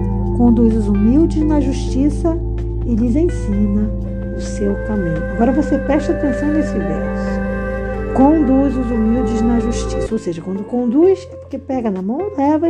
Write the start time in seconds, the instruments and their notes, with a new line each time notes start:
Already playing: synth drone A1 A2, ambient pad G3 F4 C5 G5 A5
4.03 synth drone A1 A2 G4, ambient pad G3, shakuhachi C5
5.40 ambient pad E4
5.75 ambient pad A4
6.00 shakuhachi D5
6.96 shakuhachi C5
7.94 shakuhachi A4
8.60 ambient pad C5
8.91 shakuhachi A4
9.87 shakuhachi G4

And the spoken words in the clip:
Conduz os humildes na justiça e lhes ensina o seu caminho. Agora você presta atenção nesse verso. Conduz os humildes na justiça, ou seja, quando conduz é porque pega na mão, leva